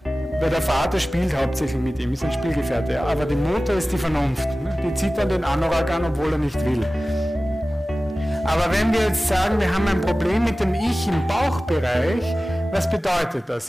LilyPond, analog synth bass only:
\new Staff \with { instrumentName = "Analog synth bass" } { \clef bass \time 4/4 \key c \lydian \tempo 4 = 111 c,8 c,8 c,8 b,,8 c,8 c,8 c,8 c,8 | b,,8 b,,8 b,,8 a,,8 b,,8 b,,8 b,,8 b,,8 | c,8 c,8 c,8 b,,8 c,8 c,8 c,8 c,8 | d,8 d,8 d,8 c,8 d,8 d,8 d,8 d,8 |
\key d \dorian d,8 d,8 d,8 d,8 d,8 d,8 d,8 d,8 | e,8 e,8 e,8 e,8 e,8 e,8 e,8 e,8 | }